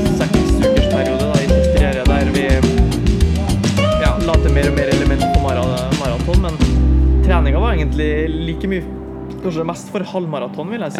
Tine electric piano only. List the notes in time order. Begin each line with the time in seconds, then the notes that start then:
Already playing: A3 C#4 E4 F#4
0.34 A3 C#4 E4 F#4
2.05 A#3 D4 F4 G4
2.62 A#3 D4 F4 G4
4.33 C4 D#4 F4 G#4
4.91 C4 D#4 F4 G#4
6.59 B3 D4 E4
6.64 G4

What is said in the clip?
seksukersperiode i i Sestriere der vi ja, la til mer og mer element for maraton, men treninga var egentlig like mye Kanskje mest for halvmaraton, vil jeg si.